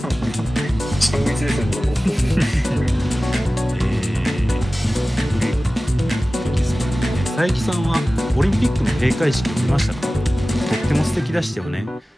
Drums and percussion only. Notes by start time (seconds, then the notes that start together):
0.10 kick, ride, shaker
0.22 snare
0.34 ride, shaker
0.46 shaker
0.56 snare, clap, ride, shaker
0.69 kick, shaker
0.80 open hi-hat, shaker
0.91 snare, shaker
1.03 snare, ride, shaker
1.15 snare, shaker
1.26 snare, ride, shaker
1.38 shaker
1.49 snare, clap, ride, shaker
1.61 shaker
1.72 ride, shaker
1.84 kick, shaker
1.96 ride, shaker
2.07 shaker
2.18 kick, ride, shaker
2.30 kick, shaker
2.42 snare, clap, ride, shaker
2.53 kick, shaker
2.65 snare, ride, shaker
2.76 shaker
2.88 kick, ride, shaker
2.98 snare, shaker
3.10 snare, ride, shaker
3.22 snare, shaker
3.34 snare, clap, ride, shaker
3.45 kick, shaker
3.57 ride, shaker
3.69 shaker
3.80 kick, ride, shaker
3.91 snare
4.03 ride, shaker
4.15 shaker
4.26 snare, clap, ride, shaker
4.38 kick, shaker
4.49 kick, ride, shaker
4.61 snare, shaker
4.73 open hi-hat, shaker
4.84 snare, shaker
4.96 snare, ride, shaker
5.07 snare, shaker
5.18 snare, clap, ride, shaker
5.30 shaker
5.42 snare, ride, shaker
5.53 kick, shaker
5.65 kick, ride, shaker
5.76 snare, ride, shaker
5.88 kick, shaker
5.99 kick, ride, shaker
6.11 snare, clap, ride, shaker
6.22 kick, shaker
6.34 snare, ride, shaker
6.46 shaker
6.57 kick, ride, shaker
6.69 snare, shaker
6.80 snare, ride, shaker
6.92 snare, shaker
7.03 snare, clap, ride, shaker
7.14 snare, shaker
7.26 ride, shaker
7.38 shaker
7.49 kick, ride, shaker
7.61 snare
7.72 ride, shaker
7.84 shaker
7.95 snare, clap, ride, shaker
8.07 kick, shaker
8.18 snare, ride, shaker
8.30 kick, shaker
8.41 kick, ride, shaker
8.52 snare, ride, shaker
8.64 kick, shaker
8.75 kick, ride, shaker
8.87 snare, clap, ride, shaker
8.99 shaker
9.10 snare, ride, shaker
9.22 snare, shaker
9.33 ride, shaker
9.45 snare, ride, shaker
9.56 snare, ride, shaker
9.68 kick, shaker
9.80 kick, clap, ride, shaker
9.91 snare, shaker
10.02 snare, ride, shaker
10.15 shaker
10.26 kick, ride, shaker
10.37 snare, shaker
10.49 snare, ride, shaker
10.55 snare, ride
10.61 snare, ride, shaker
10.66 snare, ride
10.71 snare, clap, ride, shaker
10.84 snare, shaker
10.95 snare, ride, shaker
11.01 snare, ride
11.07 snare, ride, shaker
11.12 snare, ride